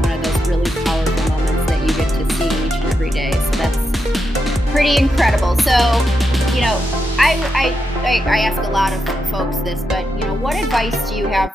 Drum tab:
HH |x-----x-----x-----o-----x-----x-----x-----x-----|x-----x-----x-----o-----x-----x-----x-----x-----|x-----x-----x-----o-----x-----x-----x-----x-----|x-----x-----x-----o-----x-----x-----x-----x-----|
CP |------------------------------------------------|------------------------------------------------|------------------------------------------------|------------------------------------------------|
SD |------o-----------o-----o--------o--------------|------o-----------o-----o-----------------------|------o-----------o-----o--------o--------------|------o-----------o-----o---o---o---o---o---o---|
BD |o--------o--------o-----------------o-----------|o--------o--------------------------o-----------|o--------o--------o-----------------o-----------|o--------o--------o-----------------------------|

HH |------------------o-----------------------------|------------------o-----------------------------|------------------o-----------------------------|
CP |------------------------x-----------------------|------------------------x-----------------------|------------------------x-----------------------|
SD |------------------------------------------------|------------------------------------------------|------------------------------------------------|
BD |------------------------------------------------|------------------------------------------------|------------------------------------------------|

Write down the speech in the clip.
one of those really powerful moments that you get to see each and every day. So that's pretty incredible. So, you know, I I, I ask a lot of folks this, but you know, what advice do you have